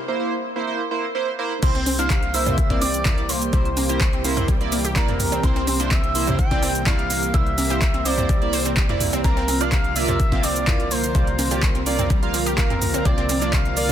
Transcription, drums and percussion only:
1.63 kick, closed hi-hat, crash, cabasa
1.75 closed hi-hat
1.86 open hi-hat, high conga, cabasa
1.99 closed hi-hat, cabasa
2.10 kick, clap, closed hi-hat, cabasa
2.23 closed hi-hat
2.34 open hi-hat, cabasa
2.46 closed hi-hat, mid tom, high bongo, cabasa
2.58 kick, closed hi-hat, cabasa
2.70 kick, closed hi-hat
2.82 open hi-hat, cabasa
2.94 closed hi-hat, cabasa
3.05 kick, clap, closed hi-hat, mid tom, cabasa
3.18 closed hi-hat
3.29 open hi-hat, cabasa
3.42 closed hi-hat, cabasa
3.53 kick, closed hi-hat, cabasa
3.65 closed hi-hat
3.77 open hi-hat, high conga, cabasa
3.89 closed hi-hat, cabasa
4.01 kick, clap, closed hi-hat, cabasa
4.13 closed hi-hat
4.24 open hi-hat, high conga, cabasa
4.37 closed hi-hat, mid tom, cabasa
4.48 kick, closed hi-hat, cabasa
4.61 closed hi-hat
4.72 open hi-hat, cabasa
4.85 closed hi-hat, cabasa
4.96 kick, clap, closed hi-hat, cabasa
5.08 closed hi-hat, mid tom
5.20 mid tom, open hi-hat, cabasa
5.32 closed hi-hat, high bongo, cabasa
5.44 kick, closed hi-hat, cabasa
5.56 closed hi-hat
5.67 open hi-hat, high conga, cabasa
5.80 closed hi-hat, cabasa
5.91 kick, clap, closed hi-hat, cabasa
6.04 closed hi-hat
6.15 open hi-hat, cabasa
6.27 mid tom, high bongo, cabasa
6.39 kick, closed hi-hat, cabasa
6.51 kick, closed hi-hat
6.63 open hi-hat, cabasa
6.75 closed hi-hat, cabasa
6.86 kick, clap, closed hi-hat, mid tom, cabasa
6.99 closed hi-hat
7.10 open hi-hat, cabasa
7.23 closed hi-hat, cabasa
7.34 kick, closed hi-hat, cabasa
7.46 closed hi-hat
7.58 open hi-hat, high conga, cabasa
7.70 closed hi-hat, cabasa
7.82 kick, clap, closed hi-hat, cabasa
7.94 closed hi-hat
8.05 open hi-hat, high conga, cabasa
8.18 mid tom, high bongo, cabasa
8.29 kick, closed hi-hat, cabasa
8.42 closed hi-hat
8.53 open hi-hat, cabasa
8.65 closed hi-hat, cabasa
8.77 kick, clap, closed hi-hat, cabasa
8.89 closed hi-hat, mid tom
9.01 mid tom, open hi-hat, cabasa
9.13 closed hi-hat, high bongo, cabasa
9.24 kick, closed hi-hat, cabasa
9.37 closed hi-hat
9.48 open hi-hat, high conga, cabasa
9.61 closed hi-hat, cabasa
9.72 kick, clap, closed hi-hat, cabasa
9.84 closed hi-hat
9.96 open hi-hat, cabasa
10.08 mid tom, high bongo, cabasa
10.20 kick, closed hi-hat, cabasa
10.32 kick, closed hi-hat
10.43 open hi-hat, cabasa
10.56 closed hi-hat, cabasa
10.67 kick, clap, closed hi-hat, mid tom, cabasa
10.80 closed hi-hat
10.91 open hi-hat, cabasa
11.04 closed hi-hat, cabasa
11.15 kick, closed hi-hat, cabasa
11.27 closed hi-hat
11.39 open hi-hat, high conga, cabasa
11.51 closed hi-hat, cabasa
11.63 kick, clap, closed hi-hat, cabasa
11.75 closed hi-hat
11.86 open hi-hat, high conga, cabasa
11.99 closed hi-hat, mid tom, cabasa
12.10 kick, closed hi-hat, cabasa
12.23 closed hi-hat
12.34 open hi-hat, cabasa
12.46 closed hi-hat, cabasa
12.58 kick, clap, closed hi-hat, cabasa
12.70 closed hi-hat, mid tom
12.82 mid tom, open hi-hat, cabasa
12.94 closed hi-hat, high bongo, cabasa
13.05 kick, closed hi-hat, cabasa
13.18 closed hi-hat
13.29 open hi-hat, high conga, cabasa
13.42 closed hi-hat, cabasa
13.53 kick, clap, closed hi-hat, cabasa
13.65 closed hi-hat
13.77 open hi-hat, cabasa

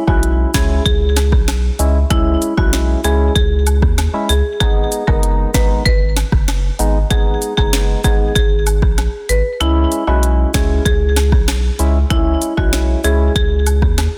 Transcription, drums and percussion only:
0.08 kick, high woodblock
0.23 closed hi-hat
0.54 kick, snare, closed hi-hat, cabasa
0.86 kick, closed hi-hat
1.17 snare, closed hi-hat, cabasa, high woodblock
1.32 kick, cross-stick
1.48 snare, closed hi-hat, high woodblock
1.79 closed hi-hat, cabasa
2.10 kick, closed hi-hat, high woodblock
2.42 closed hi-hat, cabasa
2.58 kick, high woodblock
2.73 snare, closed hi-hat
3.04 closed hi-hat, cabasa
3.36 kick, closed hi-hat
3.67 closed hi-hat, cabasa, high woodblock
3.82 kick, cross-stick
3.98 snare, closed hi-hat, high woodblock
4.29 closed hi-hat, cabasa
4.61 kick, closed hi-hat, high woodblock
4.92 closed hi-hat, cabasa
5.08 kick, high woodblock
5.23 closed hi-hat
5.54 kick, snare, closed hi-hat, cabasa
5.86 kick, closed hi-hat
6.17 snare, closed hi-hat, cabasa, high woodblock
6.32 kick, cross-stick
6.48 snare, closed hi-hat, high woodblock
6.79 closed hi-hat, cabasa
7.10 kick, closed hi-hat, high woodblock
7.42 closed hi-hat, cabasa
7.58 kick, high woodblock
7.73 snare, closed hi-hat
8.04 kick, closed hi-hat, cabasa
8.36 kick, closed hi-hat
8.67 closed hi-hat, cabasa, high woodblock
8.82 kick, cross-stick
8.98 snare, closed hi-hat, high woodblock
9.29 closed hi-hat, cabasa
9.60 closed hi-hat, high woodblock
9.92 closed hi-hat, cabasa
10.08 high woodblock
10.23 closed hi-hat
10.54 kick, snare, closed hi-hat, cabasa
10.86 kick, closed hi-hat
11.16 snare, closed hi-hat, cabasa, high woodblock
11.32 kick, cross-stick
11.48 snare, closed hi-hat, high woodblock
11.79 closed hi-hat, cabasa
12.10 kick, closed hi-hat, high woodblock
12.42 closed hi-hat, cabasa
12.58 kick, high woodblock
12.73 snare, closed hi-hat
13.04 closed hi-hat, cabasa
13.36 kick, closed hi-hat
13.66 closed hi-hat, cabasa, high woodblock
13.82 kick, cross-stick
13.98 snare, closed hi-hat, high woodblock

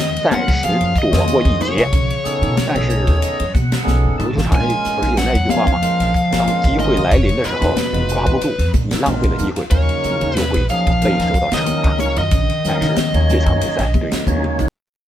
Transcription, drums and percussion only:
0.16 ride
0.31 hi-hat pedal, high conga
0.48 kick, ride
0.63 hi-hat pedal, ride, muted conga
0.81 ride
0.96 kick, hi-hat pedal
1.13 snare, ride
1.28 hi-hat pedal, ride, high conga
1.45 kick, ride
1.60 hi-hat pedal, muted conga, high conga
1.78 snare, ride
1.93 kick, hi-hat pedal, ride, muted conga
2.10 ride
2.25 snare, hi-hat pedal, muted conga
2.43 ride
2.57 snare, hi-hat pedal, ride, high conga
2.76 ride
2.90 hi-hat pedal
3.07 kick, snare, ride
3.22 hi-hat pedal, ride, muted conga
3.40 ride
3.55 kick, hi-hat pedal, high conga
3.72 snare, ride
3.87 snare, hi-hat pedal, high conga
4.20 hi-hat pedal, mid tom, muted conga
4.38 snare
4.52 kick, hi-hat pedal, ride, muted conga
4.70 ride
4.85 snare, hi-hat pedal, muted conga
5.02 ride
5.17 snare, hi-hat pedal, ride
5.35 ride
5.49 hi-hat pedal, high conga
5.67 kick, ride
5.82 hi-hat pedal, ride, muted conga
6.00 snare, ride
6.14 kick, hi-hat pedal
6.32 snare, ride
6.47 hi-hat pedal, ride, high conga
6.64 kick, ride
6.79 hi-hat pedal, muted conga, high conga
6.97 ride
7.11 kick, hi-hat pedal, ride, muted conga
7.29 ride
7.44 snare, hi-hat pedal, muted conga
7.62 snare, ride
7.77 snare, hi-hat pedal, ride, high conga
7.94 ride
8.09 hi-hat pedal
8.27 kick, ride
8.41 hi-hat pedal, ride, muted conga
8.59 snare, ride
8.74 kick, hi-hat pedal, high conga
8.91 snare, ride
9.06 hi-hat pedal, ride, high conga
9.23 kick, ride
9.38 hi-hat pedal, muted conga
9.56 snare, ride
9.71 kick, hi-hat pedal, ride, muted conga
9.89 ride
10.04 snare, hi-hat pedal, muted conga
10.21 ride
10.37 snare, hi-hat pedal, ride
10.54 ride
10.69 hi-hat pedal
10.87 kick, ride
11.02 hi-hat pedal, ride, muted conga
11.20 snare, ride
11.34 kick, hi-hat pedal
11.52 snare, ride
11.66 hi-hat pedal, ride, high conga
11.84 kick, ride
11.99 hi-hat pedal, muted conga, high conga
12.16 ride
12.31 kick, hi-hat pedal, ride, muted conga
12.50 ride
12.65 snare, hi-hat pedal, muted conga, low conga
12.82 snare, ride
12.96 snare, hi-hat pedal, ride, high conga
13.14 ride
13.29 hi-hat pedal, low conga
13.46 kick, ride
13.61 hi-hat pedal, ride, muted conga
13.79 snare, ride
13.94 kick, hi-hat pedal, high conga
14.12 snare, ride
14.27 kick, hi-hat pedal, high conga
14.44 mid tom
14.59 hi-hat pedal, mid tom, muted conga

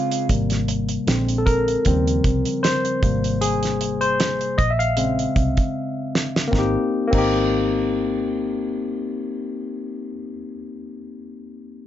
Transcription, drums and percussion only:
0.11 closed hi-hat
0.29 kick, closed hi-hat
0.50 snare, closed hi-hat
0.68 closed hi-hat
0.89 closed hi-hat
1.08 snare, closed hi-hat
1.28 closed hi-hat
1.47 kick, closed hi-hat
1.68 closed hi-hat
1.85 kick, closed hi-hat
2.07 closed hi-hat
2.24 kick, closed hi-hat
2.45 closed hi-hat
2.64 snare, closed hi-hat
2.85 closed hi-hat
3.03 kick, closed hi-hat
3.24 closed hi-hat
3.42 closed hi-hat
3.63 snare, closed hi-hat
3.81 closed hi-hat
4.01 closed hi-hat
4.20 snare, closed hi-hat
4.41 closed hi-hat
4.59 kick, closed hi-hat
4.80 closed hi-hat
4.97 closed hi-hat
5.19 closed hi-hat
5.36 kick, closed hi-hat
5.57 kick, closed hi-hat
6.15 snare
6.36 snare
6.53 kick, snare
7.13 kick, crash

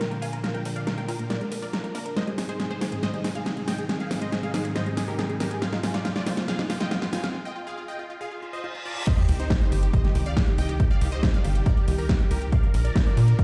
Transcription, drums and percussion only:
0.01 snare, closed hi-hat
0.12 closed hi-hat
0.22 open hi-hat
0.33 closed hi-hat
0.44 snare, closed hi-hat
0.55 closed hi-hat
0.65 open hi-hat
0.76 closed hi-hat
0.87 snare, closed hi-hat
0.98 closed hi-hat
1.09 open hi-hat
1.19 closed hi-hat
1.30 snare, closed hi-hat
1.41 closed hi-hat
1.52 open hi-hat
1.63 open hi-hat
1.73 snare, closed hi-hat
1.84 closed hi-hat
1.95 open hi-hat
2.06 closed hi-hat
2.17 snare, closed hi-hat
2.27 closed hi-hat
2.38 snare, open hi-hat
2.49 closed hi-hat
2.60 snare, closed hi-hat
2.71 closed hi-hat
2.81 snare, open hi-hat
2.92 closed hi-hat
3.03 snare, closed hi-hat
3.14 closed hi-hat
3.24 snare, open hi-hat
3.35 closed hi-hat
3.46 snare, closed hi-hat
3.57 closed hi-hat
3.68 snare, open hi-hat
3.78 closed hi-hat
3.89 snare, closed hi-hat
4.00 closed hi-hat
4.11 snare, open hi-hat
4.22 closed hi-hat
4.32 snare, closed hi-hat
4.43 closed hi-hat
4.54 snare, open hi-hat
4.65 closed hi-hat
4.76 snare, closed hi-hat
4.86 closed hi-hat
4.97 snare, open hi-hat
5.08 open hi-hat
5.19 snare, closed hi-hat
5.30 closed hi-hat
5.40 snare, open hi-hat
5.51 closed hi-hat
5.62 snare, closed hi-hat
5.73 snare, closed hi-hat
5.83 snare, open hi-hat
5.94 snare, closed hi-hat
6.05 snare, closed hi-hat
6.16 snare, closed hi-hat
6.26 snare, open hi-hat
6.37 snare, closed hi-hat
6.48 snare, closed hi-hat
6.59 snare, closed hi-hat
6.70 snare, open hi-hat
6.81 snare, closed hi-hat
6.91 snare, closed hi-hat
7.02 snare, closed hi-hat
7.13 snare, open hi-hat
7.24 snare, closed hi-hat
9.07 kick, closed hi-hat, crash
9.18 closed hi-hat
9.29 open hi-hat
9.40 closed hi-hat
9.50 kick, snare, closed hi-hat
9.61 closed hi-hat
9.72 open hi-hat
9.83 closed hi-hat
9.93 kick, closed hi-hat
10.04 snare, closed hi-hat
10.15 open hi-hat
10.26 closed hi-hat
10.37 kick, snare, closed hi-hat
10.47 closed hi-hat
10.58 open hi-hat
10.69 closed hi-hat
10.80 kick, closed hi-hat
10.91 closed hi-hat
11.01 open hi-hat
11.12 closed hi-hat
11.23 kick, snare, closed hi-hat
11.34 closed hi-hat
11.45 open hi-hat
11.55 closed hi-hat
11.66 kick, closed hi-hat
11.77 closed hi-hat
11.88 open hi-hat
11.98 open hi-hat
12.09 kick, snare, closed hi-hat
12.20 closed hi-hat
12.31 open hi-hat
12.42 closed hi-hat
12.52 kick, closed hi-hat
12.63 closed hi-hat
12.74 open hi-hat
12.85 closed hi-hat
12.96 kick, snare, closed hi-hat
13.06 closed hi-hat
13.17 open hi-hat
13.28 closed hi-hat
13.39 kick, closed hi-hat

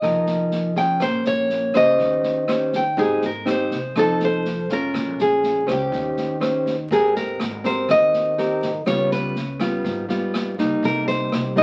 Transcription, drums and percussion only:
0.02 kick, cross-stick, snare
0.26 snare
0.51 snare
0.76 kick, snare
1.00 kick, cross-stick, snare
1.25 snare
1.50 snare
1.74 kick, cross-stick, snare
1.99 kick, snare
2.23 snare
2.48 cross-stick, snare
2.73 kick, snare
2.97 kick, snare
3.22 snare
3.47 cross-stick, snare
3.71 kick, snare
3.96 kick, cross-stick, snare
4.20 snare
4.45 snare
4.69 kick, snare
4.94 kick, cross-stick, snare
5.19 snare
5.43 snare
5.68 kick, cross-stick, snare
5.92 kick, snare
6.17 snare
6.41 cross-stick, snare
6.66 kick, snare
6.91 kick, snare
7.16 snare
7.40 cross-stick, snare
7.64 kick, snare
7.89 kick, cross-stick, snare
8.13 snare
8.38 snare
8.62 kick, snare
8.86 kick, cross-stick, snare
9.11 snare
9.36 snare
9.60 kick, cross-stick, snare
9.84 kick, snare
10.09 snare
10.34 cross-stick, snare
10.58 kick, snare
10.83 kick, snare
11.08 snare
11.32 cross-stick, snare
11.56 kick, snare

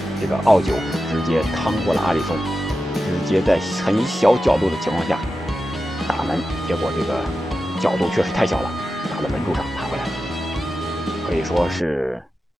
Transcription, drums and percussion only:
0.16 tambourine
0.42 open hi-hat, tambourine
0.68 kick, tambourine
0.82 snare
0.92 snare, open hi-hat, tambourine
1.19 tambourine
1.42 kick, open hi-hat, tambourine
1.68 tambourine
1.93 snare, open hi-hat, tambourine
2.19 tambourine
2.44 open hi-hat, tambourine
2.69 kick, tambourine
2.94 snare, open hi-hat, tambourine
3.21 snare, tambourine
3.34 snare
3.46 kick, open hi-hat
3.71 open hi-hat
3.97 snare, open hi-hat
4.22 open hi-hat
4.47 kick, open hi-hat
4.72 open hi-hat
4.98 snare, open hi-hat
5.23 kick, open hi-hat
5.48 kick, open hi-hat
5.74 open hi-hat
6.00 snare, open hi-hat
6.26 open hi-hat
6.50 kick, open hi-hat
6.76 open hi-hat
7.00 snare, open hi-hat
7.26 kick, open hi-hat
7.51 kick, open hi-hat
7.77 open hi-hat
8.02 snare, open hi-hat
8.27 open hi-hat
8.53 kick, open hi-hat
8.78 open hi-hat
9.04 snare, open hi-hat
9.30 kick, open hi-hat
9.55 kick, open hi-hat
9.81 open hi-hat
10.05 snare, open hi-hat
10.31 open hi-hat
10.56 kick, open hi-hat
10.81 open hi-hat
11.06 snare, open hi-hat
11.32 kick, open hi-hat
11.56 kick, open hi-hat, tambourine
11.70 tambourine

